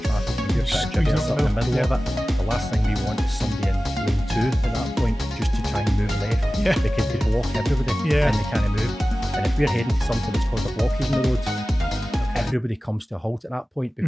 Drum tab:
CC |x---------------|----------------|----------------|----------------|
RD |x---x---x---x---|x---x---x---x---|x---x---x---x---|x---x---x---x---|
HH |xxoxxxoxxxoxxxox|xxoxxxoxxxoxxxox|xxoxxxoxxxoxxxox|xxoxxxoxxxoxxxox|
TB |x-xxx-xxx-xxx-xx|x-xxx-xxx-xx--xx|x-xxx-xxx-xxx-xx|x-xxx-xxx-xxx-xx|
SD |----o-------o---|----o-------o---|----o-------o---|----o-------o---|
CG |---o------------|-o--------------|---o------------|-o--------------|
BD |o---o---o---o---|o---o---o---o---|o---o---o---o---|o---o---o-o-o---|

CC |----------------|----------------|----------------|
RD |x---x---x---x---|x---x---x---x---|x---x---x---x---|
HH |xxoxxxoxxxoxxxox|xxoxxxoxxxoxxxox|xxoxxxoxxxoxxxox|
TB |x-xxx-xxx-xxx-xx|x-xxx-xxx-xxx-xx|x-xxx-xxx-xxx-xx|
SD |----o-------o---|----o-------o---|----o-------o---|
CG |---o------------|-o--------------|---o------------|
BD |o---o---o---o---|o---o---o---o---|o---o---o---o---|